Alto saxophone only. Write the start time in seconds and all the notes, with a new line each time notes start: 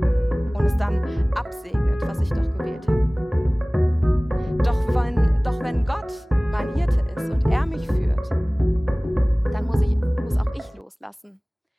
0.03 B4
0.60 G#4
0.89 F#4
1.04 E4
1.46 F#4
1.74 G#4
2.31 E4
2.60 F#4
2.89 A4
3.17 F#4
3.33 A4
3.74 F#4
4.03 D#4
4.32 F#4
4.60 A4
5.17 G#4
5.46 F#4
5.62 E4
6.03 F#4
6.32 G#4
7.17 E4